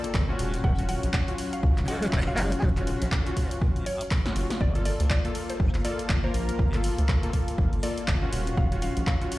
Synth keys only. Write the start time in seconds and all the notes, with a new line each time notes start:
Already playing: A#3 F4 A4
0.29 C#4 F4 F#4
0.78 C#4 F4 F#4
1.28 C#4 F4 F#4
1.88 C#4 F4 F#4
2.27 C#4 F4 F#4
2.77 C#4 F4 F#4
3.26 C#4 F4 F#4
4.25 C#4 F4 F#4
4.75 A#3 F4 A4
5.24 A#3 F4 A4
5.84 A#3 F4 A4
6.24 A#3 F4 A#4
6.73 A#3 F4 A4
7.23 A#3 F4 A4
7.83 A#3 F4 A4
8.22 C#4 F4 F#4
8.72 C#4 F4 F#4
9.21 C#4 F4 F#4